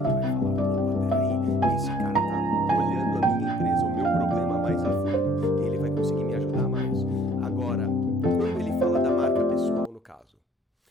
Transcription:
<<
  \new Staff \with { instrumentName = "Felt piano" } { \time 3/4 \key c \mixolydian \tempo 4 = 110 e''4 d''4 e''4 | aes''4 bes''4 aes''4 | g''4. f''8 d''8 r8 | d''8 c''8 bes'4 a'4 |
g'2 r4 | <c' a'>4 <f' c''>16 <g' e''>16 <f' d''>16 <g' e''>16 <f' d''>4 | }
  \new Staff \with { instrumentName = "Felt piano" } { \clef bass \time 3/4 \key c \mixolydian \tuplet 3/2 { c,8 c'8 g,8 g8 c'8 g,8 g8 c'8 g,8 } | \tuplet 3/2 { des,8 des'8 aes,8 f8 des'8 aes,8 f8 des'8 aes,8 } | \tuplet 3/2 { bes,,8 d'8 f,8 f8 d'8 f,8 f8 d'8 f,8 } | \tuplet 3/2 { g,8 d'8 d8 g8 d'8 d8 g8 d'8 d8 } |
\tuplet 3/2 { c,8 c'8 g,8 g8 c'8 g,8 g8 c'8 g,8 } | f,16 c'16 a16 c'8 c'8 c'16 a16 c'16 a16 c'16 | }
>>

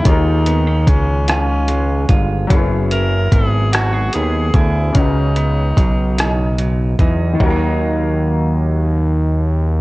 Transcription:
<<
  \new Staff \with { instrumentName = "Tenor saxophone" } { \time 6/8 \key ees \phrygian \tempo 4. = 49 ees'4 des'8 des'4 r8 | r8 bes'8 aes'8 ges'8 aes'8 fes'8 | ees'2 r4 | r2. | }
  \new Staff \with { instrumentName = "Grand piano" } { \time 6/8 \key ees \phrygian <ees bes f' aes' bes'>2. | <ges ces' des' fes' aes'>2. | <des des' ees' ges' ces''>2. | <ees ees' ges' bes' bes''>2. | }
  \new Staff \with { instrumentName = "Clean electric guitar" } { \time 6/8 \key ees \phrygian <ees aes des' f'>8 ces'16 des'16 aes8 f'8 aes8 f'8 | ges8 fes'8 ces'8 ges'16 aes'16 ces'8 aes'8 | des8 ces'8 ges8 ees'8 ges8 ees'8 | <ees ges bes ees'>2. | }
  \new Staff \with { instrumentName = "Analog synth bass" } { \clef bass \time 6/8 \key ees \phrygian ees,4 des,4. g,,8 | ges,,4 aes,,4 ees,8 d,8 | des,4 ces,4. fes,8 | ees,2. | }
  \new DrumStaff \with { instrumentName = "Drums" } \drummode { \time 6/8 <hh bd>8 hh8 <hh bd>8 <hh ss>8 hh8 <hh bd>8 | <hh bd>8 hh8 <hh bd>8 <hh ss>8 hh8 <hh bd>8 | <hh bd>8 hh8 <hh bd>8 <hh ss>8 hh8 <hh bd>8 | <bd tomfh>4. r4. | }
>>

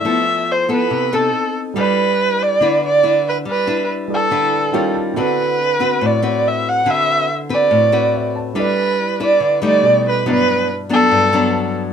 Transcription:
<<
  \new Staff \with { instrumentName = "Erhu" } { \time 4/4 \key g \major \tempo 4 = 141 e''4 c''8 b'4 a'4 r8 | b'4. d''4 d''4 b'8 | b'4 r8 a'2 r8 | b'2 d''8 d''8 e''8 fis''8 |
e''4 r8 d''2 r8 | b'4. d''4 d''4 b'8 | b'4 r8 a'2 r8 | }
  \new Staff \with { instrumentName = "Grand piano" } { \time 4/4 \key g \major << { r1 | r1 | r2. g''8 a''8 | r1 |
r2. e''8 a''8 | r1 | r2. a''4 | } \\ { r1 | <g e' a' b' d''>1~ | <g e' a' b' d''>4. <g e' a' b' d''>4. <ees f' g' bes' des''>4 | <d c' e' fis' a' b'>1~ |
<d c' e' fis' a' b'>1 | <g e' a' b' d''>2. <b, dis' g' a' d''>4 | <e' fis' b' d''>1 | } >> }
  \new Staff \with { instrumentName = "Nylon-string guitar" } { \time 4/4 \key g \major << { <b e' a'>4. <b e' a'>4 <c' ees' a'>4. | <d' e' b'>2 <d' e' b'>8 r8 <d' e' b'>4 | r8 <d' e' b'>4. <d' e' b'>4 <g des' f'>4 | <c' fis' b'>4 r8 <c' fis' b'>4 <c' fis' b'>4. |
<c' fis' b'>4 r8 <c' fis' b'>4 <c' fis' b'>4. | <d' e' b'>4 r8 <d' e' b'>4 <g a ees'>4. | <fis b d'>4 r8 <fis b d'>4 <fis b d'>4. | } \\ { f2 c4 r4 | g2 d2 | g2 d4 r4 | d2 a,2 |
d2 a,2 | g2 d4 r4 | g,2 g,2 | } >> }
>>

